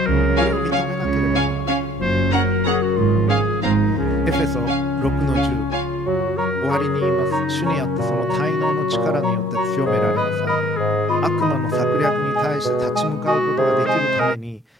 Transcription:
0.06 double bass section C#2, harp C#3, cello section C#3, clarinet A#4
0.22 harp C#4
0.36 viola section C#4, harp F4, violin section F5 G#5
0.53 clarinet G#4, harp C#5
0.72 viola section C#4, harp F4, clarinet C#5, violin section F5 G#5
0.88 harp G#4
1.04 double bass section C#2, cello section C#3, harp C#3
1.20 harp C#4
1.35 viola section C#4, harp F4, violin section F5 G#5
1.53 harp C#5
1.67 viola section C#4, harp F4, violin section F5 G#5
1.84 harp G#4
1.99 double bass section F#1, cello section F#2, harp F#2, clarinet C5
2.15 harp F#3
2.31 viola section C#4, harp A#4, clarinet A#4, violin section F#5 A#5
2.48 harp F#4
2.65 viola section C#4, clarinet G#4, harp A#4, violin section F#5 A#5
2.82 harp C#4, clarinet F#4
2.97 double bass section G#1, cello section G#2, harp G#2, clarinet F4
3.13 harp F3
3.28 viola section C#4, clarinet G#4, harp G#4, violin section F5 G#5
3.47 harp F4
3.62 double bass section G#1, harp G#2, cello section G#2, viola section C4, clarinet D#4, violin section F5 A#5
3.81 harp C4 A#4
3.97 double bass section C#2, harp C#3, cello section C#3, clarinet C#4
4.15 harp C#4
4.32 viola section C#4, harp F4, violin section F5 G#5
4.51 harp C#5
4.68 viola section C#4, harp F4, violin section F5 G#5
4.86 harp G#4
5.02 double bass section C#2, harp C#3, cello section C#3
5.18 harp C#4
5.35 viola section C#4, harp F4, violin section F5 G#5
5.54 harp C#5
5.71 viola section C#4, clarinet F4, harp F4, violin section F5 G#5
5.89 harp G#4
6.06 harp F#2, bassoon F#3, clarinet F#4
6.21 harp C#3
6.37 harp F#3, clarinet A#4, cor anglais C#5, flute A#5
6.54 harp C#4
6.70 clarinet G#4, harp A#4, cor anglais C#5, flute A#5
6.86 harp C#4
7.00 harp F#2, bassoon F#3, clarinet F#4
7.16 harp C#3
7.31 harp F#3, clarinet D#4, cor anglais C#5, flute A#5
7.49 harp C#4
7.63 clarinet C#4, harp A#4, cor anglais C#5, flute A#5
7.82 harp C#4
7.98 harp A#2, bassoon A#2, clarinet F#4
8.14 harp A#3
8.28 harp F#3, cor anglais C#5, flute A#5
8.45 harp C#4
8.61 cor anglais C#5, harp C#5, flute A#5
8.77 harp C#4
8.92 harp A#2, bassoon A#2
9.07 harp A#3
9.23 harp F#3, cor anglais C#5, flute A#5
9.39 harp C#4
9.55 clarinet F#4, cor anglais C#5, harp C#5, flute A#5
9.71 harp C#4
9.86 bassoon G#2, harp G#2, clarinet G#4
10.01 harp D#3
10.16 harp B3, clarinet B4, cor anglais D#5, flute B5
10.33 harp D#4
10.47 harp G#4, clarinet A#4, cor anglais D#5, flute B5
10.63 harp D#4
10.77 harp G#2, bassoon G#2, clarinet G#4
10.93 harp D#3
11.08 harp B3, clarinet F4, cor anglais D#5, flute B5
11.24 harp D#4
11.39 clarinet D#4, harp G#4, cor anglais D#5, flute B5
11.56 harp D#4
11.71 bassoon B2, harp B2, clarinet G#4
11.87 harp B3
12.02 harp G#3, cor anglais D#5, flute G#5
12.19 harp D#4
12.35 cor anglais D#5, flute G#5
12.51 harp D#4
12.65 bassoon B2, harp B2
12.80 harp B3
12.95 harp G#3, cor anglais D#5, flute G#5
13.13 harp D#4
13.27 clarinet F#4, harp G#4, cor anglais D#5, flute G#5
13.43 harp D#4
13.57 harp C3, bassoon C3, clarinet G#4
13.72 harp C4
13.86 harp G#3, clarinet C5, cor anglais D#5, flute G#5
14.04 harp D#4
14.19 harp G#4, clarinet A#4, cor anglais D#5, flute G#5

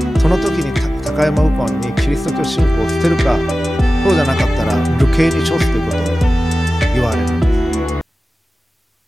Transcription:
Already playing: cello section D2, viola F#4
0.01 closed hi-hat
0.15 cello section C2, grand piano E4, viola G4, kick, closed hi-hat
0.46 closed hi-hat
0.61 string section G4, closed hi-hat
0.76 grand piano E4, kick, clap, closed hi-hat
1.06 grand piano D4, closed hi-hat
1.22 closed hi-hat
1.37 grand piano C4, kick, closed hi-hat
1.68 closed hi-hat
1.83 closed hi-hat
1.97 grand piano E4, kick, clap, closed hi-hat
2.27 grand piano C4, closed hi-hat
2.44 closed hi-hat
2.58 cello section E2, grand piano E4, viola G4, kick, closed hi-hat
2.89 closed hi-hat
3.05 closed hi-hat
3.19 grand piano E4, kick, clap, closed hi-hat
3.48 grand piano D4, viola B4, closed hi-hat
3.64 closed hi-hat
3.79 grand piano B3, viola A4, kick, closed hi-hat
4.10 closed hi-hat
4.25 closed hi-hat
4.40 grand piano D4, kick, clap, closed hi-hat
4.70 grand piano B3, viola G4, closed hi-hat
4.85 closed hi-hat
5.00 grand piano E4, viola G4, kick, closed hi-hat
5.31 closed hi-hat
5.46 closed hi-hat
5.61 grand piano E4, kick, clap, closed hi-hat
5.91 grand piano D4, viola B4, closed hi-hat
6.06 closed hi-hat
6.21 grand piano B3, viola A4, kick, closed hi-hat
6.51 closed hi-hat
6.67 closed hi-hat
6.82 grand piano D4, kick, clap, closed hi-hat
7.11 grand piano B3, viola G4, closed hi-hat
7.27 closed hi-hat
7.42 cello section D2, string section E3, grand piano E4, viola F#4, kick, closed hi-hat
7.63 string section F#4
7.73 closed hi-hat
7.88 closed hi-hat

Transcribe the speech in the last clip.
その時に高山右近にキリスト教信仰を捨てるかそうじゃなかったら流刑に処すということを言われるんです。